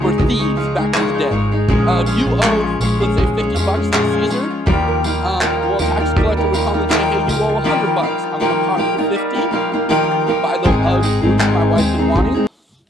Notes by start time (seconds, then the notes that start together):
Already playing: C#2 G#3 C#5 F5
0.02 G#3 D#4 G#4
0.18 C#2 G#3, kick
0.39 G#3 D#4 G#4 C#5
0.56 F3 G#3 D#4 G#4 F5
0.76 G#3 D#4 G#4
0.93 C#3 F3 G#3 D#4 G#4 C#5, clap
1.15 D#4
1.30 G#1 F3 G#3 D#4 G#4 C#5
1.51 G#3 D#4 G#4
1.68 A#1 A#2 F3 G#3 C#4 G#4, kick
1.89 C#5
2.05 F3 G#3 C#4 G#4 F5, tambourine
2.26 A#1 F4
2.43 A#2 F3 G#3 C#4 G#4 C#5, clap
2.64 F4
2.80 A#1 F3 G#3 C#4 G#4 C#5, tambourine
3.00 G#3 C#4 F4 G#4
3.18 G#3, kick
3.38 G#3 C#4 G#4 C#5
3.54 F2 F3 G#3 C#4 G#4 F5, tambourine
3.75 G#3 C#4 F4 G#4
3.92 A#2 F3 G#3 C#4 G#4 C#5, clap
4.13 F4
4.29 F3 G#3 C#4 G#4 C#5, tambourine
4.51 F4
4.66 D#2 D#3 F3 G3 A#3 D#4 G4, kick
4.88 A#4
5.04 F3 A#3 D#4 G4 F5, tambourine
5.25 F4
5.41 D#3 F3 A#3 D#4 G4 A#4, clap
5.63 F4
5.79 D#2 F3 A#3 D#4 G4 A#4, tambourine
5.99 A#3 D#4 F4 G4
6.16 D#2 G3, kick
6.37 A#3 D#4 G4 A#4
6.53 F3 A#3 D#4 G4 F5, tambourine
6.74 A#3 D#4 F4 G4
6.89 D#3 F3 A#3 D#4 G4 A#4, clap
7.12 F4
7.27 C#2 F3 A#3 D#4 G4 A#4, tambourine
7.49 F4
7.64 D#3 F3 G3 A#3 D#4 G4
7.86 A#4
8.02 F3 A#3 D#4 G4 F5
8.24 F4
8.40 D#3 F3 A#3 D#4 G4 A#4
8.61 F4
8.77 F3 A#3 D#4 G4 A#4
8.97 A#3 D#4 F4 G4
9.16 G3
9.34 A#3 D#4 G4 A#4
9.51 F3 A#3 D#4 G4 F5
9.72 A#3 D#4 F4 G4
9.89 D#3 F3 A#3 D#4 G4 A#4
10.11 F4
10.27 F3 A#3 D#4 G4 A#4
10.49 F4
10.63 G#1 G#2 D#3 G#3 C4 D#4 G#4 G#5, kick
11.01 G#3 C4 D#4 G#4, tambourine
11.21 G#1 G#3 C4 D#4 G#4
11.38 G#2 D#3 G#3 C4 D#4 G#4 G#5, clap
11.75 D#2 G#3 C4 D#4 G#4 C5, tambourine
11.97 G#3 C4 D#4 G#4
12.16 D#4, kick
12.34 G#3 C4 D#4 G#4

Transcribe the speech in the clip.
were thieves back in the day. Uh, if you owed, let's say, 50 bucks to Caesar, um, well, a tax collector would come and say, hey, you owe 100 bucks. I'm going to pocket 50, buy the UGG boots my wife been wanting,